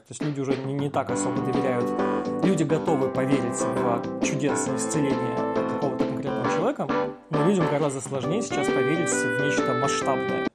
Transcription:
0.21 snare
0.50 snare
0.64 mid tom
0.79 floor tom
0.94 floor tom
1.09 G1 G2 D3 G3 B3 D4 F#4 B4, kick, crash
1.23 closed hi-hat
1.35 D2 G3 B3 D4 B4, kick, closed hi-hat
1.53 B1 G3 B3 D4 B4, snare, closed hi-hat
1.80 G1 G3 B3 D4 B4, closed hi-hat
1.98 G1 A2 G3 B3 D4 B4, closed hi-hat
2.25 A1 G3 B3 D4 B4, closed hi-hat
2.42 F1 G3 B3 D4 D5, snare, closed hi-hat
2.69 F#1 G2 G3 B3 D4 B4, kick, open hi-hat
2.87 G1 C3 E3 G3 C4 E4 G4 C5, kick, closed hi-hat
3.01 closed hi-hat
3.14 B1 G3 C4 E4 C5, kick, closed hi-hat
3.31 C2 G3 C4 E4 C5, snare, closed hi-hat
3.59 A2 G3 C4 E4 C5, closed hi-hat
3.69 C2
3.76 E2 G2 G3 C4 E4 C5, kick, closed hi-hat
4.03 A1 G3 C4 E4 C5, kick, closed hi-hat
4.21 G3 C4 E4 C5, snare, closed hi-hat
4.48 B1 G2 G3 C4 E4 A4, kick, closed hi-hat
4.58 G#1
4.65 A1 A2 E3 A3 C4 E4 A4 C5, kick, closed hi-hat
4.94 E2 A3 C4 E4 C5, kick, closed hi-hat
5.10 C2 A3 C4 E4 C5, snare, closed hi-hat
5.37 A1 A3 C4 E4 D5, closed hi-hat
5.55 A1 B2 A3 C4 E4 C5, closed hi-hat
5.69 closed hi-hat
5.82 B1 A3 C4 E4 C5, closed hi-hat
5.99 C2 A3 C4 E4 C5, snare, closed hi-hat
6.27 C#2 A2 A3 C4 E4 C5, kick, open hi-hat
6.44 D2 G2 G3 B3 D4 G4 B4 D5, kick, snare, crash
6.89 D2 G2 G3 B3 D4 G4 B4, kick, snare
7.33 D2 F#3 A3 D4 F#4 A4 D5, kick, snare
7.60 D2 F#3 A3 D4 F#4 A4 D5, kick, snare, crash
7.80 snare
8.06 mid tom
8.15 floor tom
8.23 G1 B3 D4 G4 D5, kick, closed hi-hat
8.51 D2 B3 D4 G4 D5, kick, closed hi-hat
8.67 B3 D4 G4 B4, snare, closed hi-hat
8.94 B1 B3 D4 G4 D5, closed hi-hat
9.05 snare
9.11 B3 D4 G4 B4, closed hi-hat
9.39 G1 B3 D4 G4 D5, closed hi-hat
9.48 B1
9.56 B3 D4 G4 A4 D5, snare, closed hi-hat
9.84 A1 B3 D4 G4 A4, kick, closed hi-hat
9.93 F#1
10.01 G1 G3 C4 E4 G4 C5, kick, closed hi-hat
10.28 G2 G3 C4 E4 C5, kick, closed hi-hat

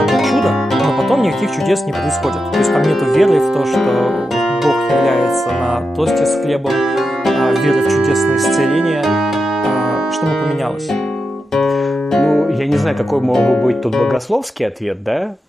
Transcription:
Already playing: G#2
0.07 C4 F4
0.12 C4
0.17 C4 D#4
0.21 C#4 F4
0.42 G#2
0.68 C3 C4 E4
0.74 A#3
0.78 C4 C#4
0.84 E4
1.00 G3
1.32 C3
1.60 G3
1.91 F2 C4
1.95 F4
2.20 C4 E4
2.51 F3 G3 G#3 C4 F4
2.82 C4 G4
3.14 C3
3.73 F3 G3 G#3
4.31 A#2 F4 A#4
4.61 F4 A#4
4.89 F3 A#3 C#4
5.49 F2
6.06 F3 A#3 C#4
6.66 C3 E4 G4
6.94 C#4 F4
7.25 G3 C4 E4 G4
7.54 E4 G4
7.85 G2
8.44 G3 C4 E4
9.02 G#2 D#4 G#4
9.32 D#4 G#4
9.64 G#3 C4 F#4
10.26 D#3
10.89 G#3 C4 F#4
11.52 C#3
12.11 G#3 C#4 F4
12.72 G#2
13.34 G#3 C#4 F4
13.93 C#3

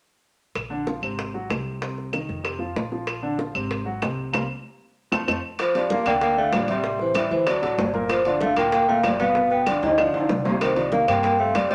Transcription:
0.55 A#1, high bongo, claves
0.70 D3 D4
0.87 F3 F4, high bongo
1.02 G#1 C3 C4, claves
1.19 high bongo
1.34 F#3 F#4
1.49 C2 C3 C4, high bongo, low bongo, claves
1.81 C3 C4, high bongo
1.98 high bongo
2.13 D#3 D#4, high bongo, claves
2.29 F2, high bongo
2.44 C3 C4, high bongo, claves
2.59 F3 F4
2.76 A#1, high bongo, low bongo
2.92 F3 F4, high bongo
3.07 high bongo, claves
3.22 D3 D4
3.38 F3 F4, high bongo
3.55 G#1 C3 C4, claves
3.71 high bongo
3.85 F#3 F#4
4.02 C2 C3 C4, high bongo, low bongo, claves
4.33 C2 G3 A#3 C4, low bongo, claves
5.12 F2 F3 A3 C4, low bongo, claves
5.28 F2 F3 A3 C4, low bongo, claves
5.59 F3 C5, high bongo, high conga, high timbale, claves
5.74 F3 F4 G4 D5, high conga, high timbale
5.90 F3 A#3 F4 G4 F5, high bongo, high conga
6.06 D2 D3 A#3 D4 D5 G5, high conga, high timbale, claves
6.21 A#3 G5, high bongo, high conga, high timbale
6.37 D3 A3 D4 D5 F5, high conga
6.52 A1 F3 D5, high bongo, low bongo, high conga, high timbale, low timbale, claves
6.68 C3 G3 C4 C5 E5, high conga, high timbale
6.84 C3 C4 C5, high bongo, high conga
6.99 E3 C5, high bongo, high conga
7.14 E3 G3 E4 G4 E5, high bongo, high conga, high timbale, claves
7.31 D2 E3 C5, high bongo, high conga
7.46 F#3 F#4 A4 D5, high bongo, high conga, high timbale, claves
7.62 A1 F#3 F#4 A4, high conga, high timbale
7.78 G1, high bongo, low bongo, high conga, low timbale
7.93 A#2 A#3 A#4, high bongo, high conga
8.10 F3 C5, high bongo, high conga, high timbale, claves
8.25 D3 F3 D4 F4 D5, high conga, high timbale
8.41 D3 A3 D4 F4 F5, high bongo, high conga
8.56 D2 A#2 A#3 A#4 G5, high conga, high timbale, claves
8.72 A#3 G5, high bongo, high conga, high timbale
8.88 A#2 A3 A#3 A#4 F5, high conga
9.03 G1 F3 D5, high bongo, low bongo, high conga, high timbale, low timbale, claves
9.19 B2 B3 B4 F5, high conga, high timbale
9.35 B2 B3 B4, high bongo, high conga
9.50 B3 G5, high bongo, high conga
9.66 D3 F3 D4 F4 D5, high bongo, high conga, high timbale, claves
9.82 D2 G3 D#5, high bongo, high conga, high timbale
9.98 D3 F3 D4 F4 D5, high bongo, high conga, claves
10.12 D2 D3 D4 F4, high conga, high timbale
10.29 C2, high bongo, low bongo, high conga
10.45 C3 C4 C5, high bongo, high conga, low timbale
10.61 D#3 C5, high bongo, high conga, high timbale, claves
10.76 D#3 F3 D#4 G4 D5, high conga, high timbale
10.91 D#3 A#3 D#4 G4 F5, high bongo, high conga
11.07 G2 C3 A#3 C4 C5 G5, high conga, high timbale, claves
11.23 A#3 G5, high bongo, high conga, high timbale
11.39 C3 A3 C4 C5 F5, high conga
11.54 F2 G3 D5, high bongo, low bongo, high conga, high timbale, claves
11.69 C3 G3 C4 C5 D#5, high conga, high timbale

